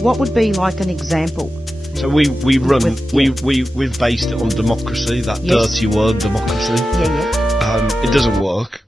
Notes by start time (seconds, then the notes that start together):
Already playing: D#2 D#3 D#4 F4 G4 D5
0.14 cabasa
0.25 cabasa
0.42 cabasa
0.54 cabasa
0.70 cabasa
0.82 cabasa
0.98 cabasa
1.10 cabasa
1.27 cabasa
1.39 cabasa
1.67 cabasa
1.84 cabasa
1.93 D2 D3 D4 F4 A4 C5, cabasa
2.24 cabasa
2.40 cabasa
2.52 cabasa
2.68 cabasa
2.80 cabasa
2.97 cabasa
3.09 cabasa
3.25 cabasa
3.37 cabasa
3.53 cabasa
3.65 cabasa
3.94 cabasa
4.10 cabasa
4.19 C2 C3 C4 D#4 F4 A#4 D5, cabasa
4.38 cabasa
4.50 cabasa
4.67 cabasa
4.78 cabasa
4.95 cabasa
5.07 cabasa
5.23 cabasa
5.35 swell, cabasa
5.51 cabasa
5.63 cabasa
5.79 cabasa
5.92 cabasa
6.08 cabasa
6.20 G4, cabasa
6.37 cabasa
6.46 A#3 F4 A4 C5 D5, kick, crash, cabasa
6.65 cabasa
6.77 cabasa
6.92 A#1, cabasa
7.04 A#4, kick, cabasa
7.21 cabasa
7.32 A#1 D5, cabasa
7.49 cabasa
7.61 kick, cross-stick, cabasa
7.77 F1, cabasa
7.89 A#4, cabasa
8.04 A#3 F4 A4 C5 D5, cabasa
8.17 A4, kick, cabasa
8.34 A#1, cabasa